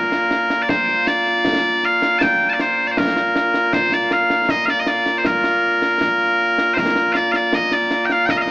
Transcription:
Already playing: A#2 A#3 F4 A#4
0.12 snare
0.31 snare
0.50 snare
0.62 D5
0.69 C5, concert bass drum, snare
0.88 snare
1.07 D5, snare
1.26 snare
1.45 concert bass drum, snare
1.83 F5, snare
2.02 snare
2.19 G5 A5, concert bass drum, snare
2.49 D5 A5
2.59 C5, snare
2.87 D5
2.91 C5
2.97 A#4, concert bass drum, snare
3.16 snare
3.36 snare
3.54 snare
3.73 C5, concert bass drum, snare
3.92 D5, snare
4.11 F5, snare
4.30 snare
4.49 D#5, concert bass drum, snare
4.65 F5, snare
4.70 D5
4.80 D#5
4.87 D5, snare
5.06 snare
5.18 C5
5.25 A#4, concert bass drum, snare
5.44 snare
5.82 snare
6.01 concert bass drum, snare
6.58 snare
6.74 C5, concert bass drum, snare
6.78 A#4
6.96 snare
7.13 D5 F5, snare
7.32 F5, snare
7.36 D5
7.53 D#5, concert bass drum, snare
7.72 D5, snare
7.91 snare
8.05 G5
8.10 F5, snare
8.26 G5, concert bass drum, snare
8.30 D#5
8.37 F5
8.41 D#5

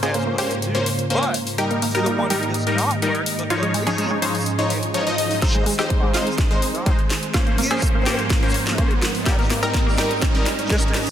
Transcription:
Already playing: G#2 C#3 A#3 F4 C5, riser
0.03 A#3 C#4 G#4 C5, closed hi-hat
0.14 A#3, closed hi-hat
0.27 A#3
0.38 A#3 C#4 G4 C5, open hi-hat
0.51 closed hi-hat
0.62 closed hi-hat
0.75 A#3 C#4 C5, closed hi-hat
0.86 open hi-hat
0.99 closed hi-hat
1.10 A#3 C#4 C5, closed hi-hat
1.23 closed hi-hat
1.34 open hi-hat
1.47 open hi-hat
1.58 G#2 D#3 G3 D#4 G4 A#4 D#5, closed hi-hat
1.71 A#3, closed hi-hat
1.82 A#3, open hi-hat
1.95 G3 D#4 A#4, closed hi-hat
2.06 A#3, closed hi-hat
2.19 A#3
2.30 G3 D#4 G4 A#4, open hi-hat
2.43 closed hi-hat
2.54 closed hi-hat
2.67 G3 D#4 A#4, closed hi-hat
2.78 open hi-hat
2.91 closed hi-hat
3.02 G3 D#4 A#4, closed hi-hat
3.15 closed hi-hat
3.26 open hi-hat
3.39 closed hi-hat
3.50 G#2 F3 C#4 D#4 F4 G#4 C#5, closed hi-hat
3.63 G#3, closed hi-hat
3.74 G#3, open hi-hat
3.87 F3 D#4 G#4 C#5, closed hi-hat
3.98 G#3, closed hi-hat
4.11 G#3
4.22 F3 D#4 C5 C#5, open hi-hat
4.35 closed hi-hat
4.46 closed hi-hat
4.59 F3 D#4 C#5, closed hi-hat
4.70 open hi-hat
4.83 closed hi-hat
4.94 F3 D#4 C#5, closed hi-hat
5.07 F3 D#4 D#5, closed hi-hat
5.18 open hi-hat
5.31 open hi-hat
5.42 D#3 G#3 C4 D#4 G#4 C5, kick, snare, closed hi-hat, high woodblock
5.55 G#3, closed hi-hat
5.66 G#3, open hi-hat
5.79 G#3 D#4 G4 C5, snare, closed hi-hat, high woodblock
5.90 G#3, kick, closed hi-hat
6.03 G#3
6.14 G#3 D#4 F4 C5, snare, open hi-hat
6.27 closed hi-hat
6.38 kick, snare, closed hi-hat
6.51 G#3 D#4 C5, closed hi-hat
6.62 open hi-hat
6.75 closed hi-hat
6.86 G#3 D#4 C5, kick, closed hi-hat
6.99 closed hi-hat
7.10 snare, open hi-hat
7.23 closed hi-hat
7.34 G#2 F3 A#3 C#4 F4 A#4 C5, kick, snare, closed hi-hat, high woodblock
7.47 A#3, closed hi-hat
7.58 A#3, open hi-hat
7.71 A#3 C#4 G#4 C5, closed hi-hat, high woodblock
7.82 A#3, kick, closed hi-hat
7.95 A#3
8.06 A#3 C#4 G4 C5, snare, open hi-hat
8.19 closed hi-hat
8.30 kick, snare, closed hi-hat
8.43 A#3 C#4 C5, closed hi-hat
8.54 open hi-hat
8.67 snare, closed hi-hat
8.78 A#3 C#4 C5, kick, closed hi-hat
8.91 closed hi-hat
9.02 snare, open hi-hat
9.15 open hi-hat
9.26 G3 D#4 G4 A#4 D#5, kick, snare, closed hi-hat, high woodblock
9.39 A#3, closed hi-hat
9.50 A#3, snare, open hi-hat
9.63 G3 D#4 A#4, closed hi-hat, high woodblock
9.74 A#3, kick, snare, closed hi-hat
9.87 A#3
9.98 G3 D#4 G4 A#4, snare, open hi-hat
10.11 closed hi-hat
10.22 kick, snare, closed hi-hat
10.35 G3 D#4 A#4, closed hi-hat
10.46 snare, open hi-hat
10.59 closed hi-hat
10.70 G3 D#4 A#4, kick, snare, closed hi-hat
10.83 closed hi-hat
10.94 snare, open hi-hat

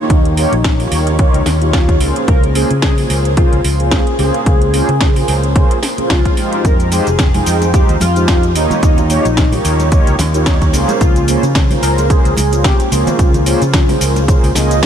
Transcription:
Already playing: A#3 D#4 F4 G4 C#5
0.10 D#2, kick, closed hi-hat
0.25 closed hi-hat
0.37 A#3 D#4 F4 G4 C#5, open hi-hat
0.52 A#1, closed hi-hat
0.64 kick, snare, closed hi-hat
0.80 A#3 D#4 F4 G4 C#5, open hi-hat
0.92 D#2, open hi-hat
1.07 closed hi-hat
1.19 A#3 D#4 F4 G4 C#5, kick, closed hi-hat
1.34 C#2, closed hi-hat
1.46 D#2, snare, open hi-hat
1.61 A#3 D#4 F4 G4 C#5, closed hi-hat
1.73 F4, kick, snare, closed hi-hat
1.89 kick, closed hi-hat
2.00 C#2 A#3 C#4 F4 G#4 C5, open hi-hat
2.16 closed hi-hat
2.28 C#2 A#4, kick, closed hi-hat
2.44 closed hi-hat
2.55 A#3 C#4 F4 G#4 C5, open hi-hat
2.71 C#3, closed hi-hat
2.82 G#4, kick, snare, closed hi-hat
2.97 A#3 C#4 F4 G#4 C5, open hi-hat
3.10 C#2, open hi-hat
3.25 closed hi-hat
3.37 A#3 C#4 F4 G#4 C5, kick, closed hi-hat
3.52 C#2, closed hi-hat
3.64 C#2, open hi-hat
3.79 A#3 C#4 F4 G#4 C5, closed hi-hat
3.91 G#4, kick, snare, closed hi-hat
4.07 closed hi-hat
4.18 C#2 A#3 C#4 F4 G#4 C5, open hi-hat
4.34 closed hi-hat
4.46 C#2, kick, closed hi-hat
4.62 closed hi-hat
4.73 A#3 C#4 F4 G#4 C5, open hi-hat
4.89 C#3, closed hi-hat
5.01 kick, snare, closed hi-hat
5.15 A#3 C#4 F4 G#4 C5, open hi-hat
5.28 C#2, open hi-hat
5.43 closed hi-hat
5.55 A#3 C#4 F4 G#4 C5, kick, closed hi-hat
5.71 closed hi-hat
5.83 snare, open hi-hat
5.97 A#3 C#4 F4 G#4 C5, muted fingered electric bass stroke, closed hi-hat
6.10 C#2 F4, kick, snare, closed hi-hat
6.25 kick, closed hi-hat
6.36 G#3 D#4 F4 G4 C5, open hi-hat
6.53 closed hi-hat
6.65 F2 A#4, kick, closed hi-hat, shaker
6.80 closed hi-hat, shaker
6.91 G#3 D#4 F4 G4 G#4 C5, open hi-hat, shaker
7.07 F1, closed hi-hat, shaker
7.19 kick, snare, closed hi-hat, low conga, shaker
7.34 G#3 D#4 F4 C5 G5, open hi-hat, high conga, shaker
7.46 F2, open hi-hat, shaker
7.62 closed hi-hat, muted conga, shaker
7.73 G#3 D#4 F4 G4 C5, kick, closed hi-hat, shaker
7.89 D#2, closed hi-hat, shaker
8.00 F2 F4, open hi-hat, muted conga, high conga, shaker
8.15 G#3 D#4 F4 G4 C5, closed hi-hat, shaker
8.28 kick, snare, closed hi-hat, shaker
8.43 closed hi-hat, shaker
8.55 D#2 A#3 D#4 F4 G4 C#5, open hi-hat, shaker
8.71 closed hi-hat, high conga, low conga, shaker
8.83 D#2, kick, closed hi-hat, shaker
8.98 closed hi-hat, low conga, shaker
9.09 A#3 D#4 F4 G4 C#5, open hi-hat, shaker
9.25 A#1, closed hi-hat, shaker
9.37 kick, snare, closed hi-hat, low conga, shaker
9.52 A#3 D#4 F4 G4 C#5, open hi-hat, high conga, shaker
9.65 D#2, open hi-hat, shaker
9.80 closed hi-hat, muted conga, shaker
9.92 A#3 D#4 F4 G4 C#5, kick, closed hi-hat, shaker
10.07 C#2, closed hi-hat, shaker
10.19 D#2, snare, open hi-hat, high conga, shaker
10.34 A#3 D#4 F4 G4 C#5, closed hi-hat, shaker
10.46 kick, snare, closed hi-hat, shaker
10.62 kick, closed hi-hat, shaker
10.73 C#2 A#3 C#4 F4 G#4 C5, open hi-hat, muted conga, shaker
10.88 closed hi-hat, high conga, shaker
11.01 C#2 F4, kick, closed hi-hat, shaker
11.16 closed hi-hat, shaker
11.27 A#3 C#4 F4 G#4 C5, open hi-hat, shaker
11.43 C#3, closed hi-hat, shaker
11.55 kick, snare, closed hi-hat, low conga, shaker
11.70 A#3 C#4 F4 G#4 C5, open hi-hat, high conga, shaker
11.82 C#2 A#4, open hi-hat, shaker
11.98 closed hi-hat, muted conga, shaker
12.09 A#3 C#4 F4 G#4 C5, kick, closed hi-hat, shaker
12.25 C#2, closed hi-hat, shaker
12.37 C#2, open hi-hat, muted conga, high conga, shaker
12.51 A#3 C#4 F4 G#4 C5, closed hi-hat, shaker
12.64 G4, kick, snare, closed hi-hat, shaker
12.80 closed hi-hat, shaker
12.91 C#2 A#3 C#4 F4 G#4 C5, open hi-hat, shaker
13.07 closed hi-hat, high conga, low conga, shaker
13.19 C#2, kick, closed hi-hat, shaker
13.34 closed hi-hat, low conga, shaker
13.45 A#3 C#4 F4 G#4 C5, open hi-hat, shaker
13.62 C#3, closed hi-hat, shaker
13.74 kick, snare, closed hi-hat, low conga, shaker
13.88 A#3 C#4 F4 G#4 C5, open hi-hat, high conga, shaker
14.01 C#2, open hi-hat, shaker
14.16 closed hi-hat, muted conga, shaker
14.28 A#3 C#4 F4 G#4 C5, kick, closed hi-hat, shaker
14.43 C#2, open hi-hat, shaker
14.55 C#2 A#3 C#4 F4 G#4 D#5, snare, open hi-hat, high conga, shaker
14.71 closed hi-hat, shaker

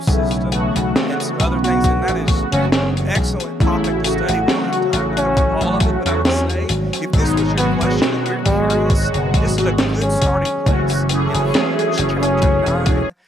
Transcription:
Already playing: E3 A3 F#4
0.07 B1 C#3 A3 B3 C#4 E4, kick, closed hi-hat
0.31 closed hi-hat
0.50 C#3 A3 B3 F#4, closed hi-hat
0.76 B1, closed hi-hat
0.96 snare, closed hi-hat
1.20 closed hi-hat
1.40 B1, kick, closed hi-hat
1.64 F#4, closed hi-hat
1.84 G#4, kick, closed hi-hat
2.08 A1, closed hi-hat
2.28 kick, closed hi-hat
2.51 F#1 C#3 A3 B3 C#4 F#4, closed hi-hat
2.72 C#4, snare, closed hi-hat
2.97 closed hi-hat
3.15 B1, kick, closed hi-hat
3.40 closed hi-hat
3.59 A1 C#3 F#3 A3 E4 F#4, kick, closed hi-hat
3.84 closed hi-hat
4.02 C#3 F#3 A3 F#4, closed hi-hat
4.29 A1, closed hi-hat
4.48 snare, closed hi-hat
4.73 closed hi-hat
4.93 A1, closed hi-hat
5.17 C#4, closed hi-hat
5.37 kick, closed hi-hat
5.61 A1, closed hi-hat
5.80 kick, closed hi-hat
6.04 E2 C#3 F#3 A3 F#4, closed hi-hat
6.25 C#4, snare, closed hi-hat
6.49 closed hi-hat
6.69 G#1 D#3 G#3 B3, closed hi-hat
6.93 closed hi-hat
7.12 G#1 B2 F#3 G#3 D#4, kick, closed hi-hat
7.37 closed hi-hat
7.56 B2 F#3 G#3 B3 F#4, closed hi-hat
7.81 G#1 B3, closed hi-hat
8.02 snare, closed hi-hat
8.26 closed hi-hat
8.45 G#1 G#3 G#4, kick, closed hi-hat
8.70 closed hi-hat
8.90 kick, closed hi-hat
9.14 F#1, closed hi-hat
9.34 G#1, kick, closed hi-hat
9.57 B2 F#3 G#3 F#4, closed hi-hat
9.78 snare, closed hi-hat
10.02 C#4, closed hi-hat
10.22 F#1, kick, closed hi-hat
10.45 closed hi-hat
10.65 F#1 E3 F#3 A3 C#4 F#4, kick, closed hi-hat
10.90 closed hi-hat
11.09 E3 A3 C#4 G#4, closed hi-hat
11.34 F#1, closed hi-hat
11.54 snare, closed hi-hat
11.79 closed hi-hat
11.98 F#1, closed hi-hat
12.22 C#4, closed hi-hat
12.42 kick, closed hi-hat
12.66 E1, closed hi-hat
12.86 kick, closed hi-hat

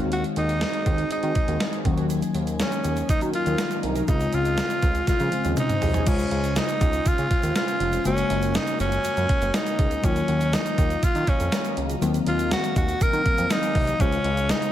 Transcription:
Already playing: D#2 D#3 G#3 C4 D#4 F#4 G#4 C5 G#5
0.12 F#4, closed hi-hat
0.24 closed hi-hat
0.36 D#2 D#4, closed hi-hat
0.49 closed hi-hat
0.61 snare, closed hi-hat
0.73 closed hi-hat
0.86 D#2, kick, closed hi-hat
0.98 closed hi-hat
1.11 D#3 D#4, closed hi-hat
1.23 D#3 C4 F#4, closed hi-hat
1.35 kick, closed hi-hat
1.48 D#2 D#3 C4 F#4, closed hi-hat
1.60 snare, closed hi-hat
1.73 closed hi-hat
1.84 D#2 D#3 F#3 A#3 C#4 D#4 F#4 A#4 D#5, kick, closed hi-hat
1.98 closed hi-hat
2.10 closed hi-hat, shaker
2.22 closed hi-hat, shaker
2.35 D#2, closed hi-hat
2.47 closed hi-hat, shaker
2.59 C#4, snare, closed hi-hat, shaker
2.72 closed hi-hat, shaker
2.84 D#2, closed hi-hat, shaker
2.97 closed hi-hat, shaker
3.09 D#3 D#4, kick, closed hi-hat, shaker
3.21 D#3 C#4 F#4, closed hi-hat, shaker
3.33 F4, closed hi-hat
3.46 D#2 F#3 D#4 A#4, closed hi-hat, shaker
3.58 snare, closed hi-hat, shaker
3.71 closed hi-hat, shaker
3.83 C2 F#3 D#4 A#4, closed hi-hat
3.96 closed hi-hat, shaker
4.07 C#2 C#3 G#3 C4 D#4 F4 C5 G#5, kick, closed hi-hat, shaker
4.20 closed hi-hat, shaker
4.33 C#2 F4, closed hi-hat, shaker
4.45 closed hi-hat, shaker
4.58 snare, closed hi-hat, shaker
4.70 closed hi-hat, shaker
4.82 C#2, kick, closed hi-hat, shaker
4.95 closed hi-hat, shaker
5.07 C#3 F4, kick, snare, closed hi-hat, shaker
5.20 C#3 F3 C#4 G#4, closed hi-hat, shaker
5.32 C#3 G#3 C4 F4, closed hi-hat, shaker
5.44 D#2 F3 C#4 G#4, closed hi-hat, shaker
5.57 D#4, closed hi-hat, mid tom, shaker
5.69 closed hi-hat, mid tom, shaker
5.82 C2 F3 C#4 G#4, floor tom, open hi-hat, shaker
5.94 closed hi-hat, floor tom, shaker
6.06 C#2 C#3 G#3 C#4 F4 C5 G#5, kick, closed hi-hat, crash, shaker
6.19 closed hi-hat, shaker
6.31 C#2, closed hi-hat
6.44 closed hi-hat, shaker
6.56 D#4, snare, closed hi-hat, shaker
6.68 closed hi-hat, shaker
6.81 C#2, kick, closed hi-hat, shaker
6.93 closed hi-hat, shaker
7.06 C#3 F4, kick, closed hi-hat, shaker
7.18 C#3, closed hi-hat, shaker
7.31 kick, closed hi-hat
7.43 D#2, closed hi-hat, shaker
7.56 F4, snare, closed hi-hat, shaker
7.68 closed hi-hat, shaker
7.80 F1, closed hi-hat
7.93 closed hi-hat, shaker
8.05 F#1 C#3 G#3 A#3 C#4 F#4 A#4, closed hi-hat, shaker
8.17 closed hi-hat, shaker
8.30 F#1, closed hi-hat
8.42 closed hi-hat, shaker
8.54 D#4, snare, closed hi-hat, shaker
8.67 closed hi-hat, shaker
8.80 F#1 C#4, closed hi-hat, shaker
8.92 closed hi-hat, shaker
9.04 F#2, closed hi-hat, shaker
9.17 F#2, closed hi-hat, shaker
9.29 kick, closed hi-hat
9.42 F#1, closed hi-hat, shaker
9.54 D#4, snare, closed hi-hat, shaker
9.66 closed hi-hat, shaker
9.79 C#2, kick, closed hi-hat
9.91 closed hi-hat, shaker
10.02 D#2 D#3 F#3 A#3 C#4 F4 D#5 F5 A#5, kick, closed hi-hat, shaker
10.16 closed hi-hat, shaker
10.28 D#2, closed hi-hat
10.41 closed hi-hat, shaker
10.53 D#4, snare, closed hi-hat, shaker
10.66 closed hi-hat, shaker
10.78 D#2, kick, closed hi-hat, shaker
10.90 closed hi-hat, shaker
11.03 D#3 F4, kick, closed hi-hat, shaker
11.15 D#3, closed hi-hat, shaker
11.27 C#4, kick, closed hi-hat
11.40 F2, closed hi-hat, shaker
11.52 snare, closed hi-hat, shaker
11.65 closed hi-hat, shaker
11.77 C#2, closed hi-hat
11.90 closed hi-hat, shaker
12.01 D#2 D#3 F#3 A#3 C4 G#5, closed hi-hat, shaker
12.14 closed hi-hat, shaker
12.27 D#2 F4, closed hi-hat
12.39 closed hi-hat, shaker
12.51 F#4, snare, closed hi-hat, shaker
12.64 closed hi-hat, shaker
12.76 D#2 F#4, kick, closed hi-hat, shaker
12.88 closed hi-hat, shaker
13.01 D#3 A#4, kick, closed hi-hat, shaker
13.13 D#3, closed hi-hat, shaker
13.26 kick, closed hi-hat
13.38 F2, closed hi-hat, shaker
13.50 D#4, snare, closed hi-hat, shaker
13.63 closed hi-hat, shaker
13.75 C2, kick, open hi-hat
13.87 closed hi-hat, shaker
13.99 C#2 C#3 G#3 C#4 F4 G#4 C5 C6, kick, closed hi-hat, shaker
14.12 closed hi-hat, shaker
14.24 C#2, closed hi-hat
14.37 closed hi-hat, shaker
14.49 D#4, snare, closed hi-hat, shaker
14.62 closed hi-hat, shaker

